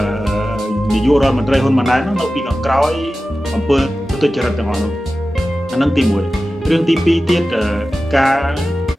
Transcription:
Already playing: G1 D#3 G3 A#3 D4 A#4
0.26 G#1 G#2 D#4 C5, kick, closed hi-hat
0.59 closed hi-hat
0.76 G#1
0.89 A#1 D#4 G#4, closed hi-hat
1.22 G#1 C4, kick, cross-stick, closed hi-hat
1.54 G#2 D#4 G4, kick, closed hi-hat
1.86 D#2 C4, cross-stick, closed hi-hat
2.16 G3 C5, closed hi-hat
2.50 D#2 D#3, kick, closed hi-hat
2.81 D#3 D4 D5, closed hi-hat
3.14 G3, closed hi-hat
3.30 D#2
3.45 D#2 D4 A#4, closed hi-hat
3.78 G2 A#3, kick, cross-stick, closed hi-hat
4.09 D#3 D4 G4, kick, closed hi-hat
4.41 D#2 G#3, cross-stick, closed hi-hat
4.57 A#3
4.72 G3 A#4, closed hi-hat
5.05 D#2 A#3, closed hi-hat
5.35 F2 F3 G#4 C5, kick, closed hi-hat
5.69 C4, closed hi-hat
5.85 F2
5.98 F2 G#4, closed hi-hat
6.33 G2 D#4, kick, cross-stick, closed hi-hat
6.62 F3 G#4, kick, closed hi-hat
6.96 F2 D#4, cross-stick, closed hi-hat
7.27 C4 C5, cross-stick, closed hi-hat
7.61 D2 D#4, closed hi-hat
7.92 D#2 D#3 G4 D5, kick, closed hi-hat
8.24 A#3, closed hi-hat
8.42 D#2
8.57 F2 G4 A#4, closed hi-hat
8.88 D#2 D4, kick, cross-stick, closed hi-hat

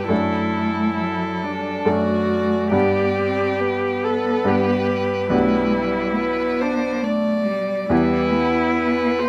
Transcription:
Already playing: G2 B3 D4 G4
0.09 F#2 A3 D4 E4 A4
0.97 F#3 A4
1.42 G3 D4
1.85 F#2 A3 D4 F#4 A4 D5
2.71 G2 B3 D4 G4 D5
3.17 C4
3.59 B3 B4
4.04 A4
4.45 G2 B3 D4 G4
5.30 B1 A3 B3 D4 E4 G4
5.72 G3
6.15 B3 B4
6.60 D4 C5
7.02 A3 D5
7.45 G3
7.90 E2 G3 B3 E4 G4 B4
8.32 B3
8.77 B4
9.18 C5

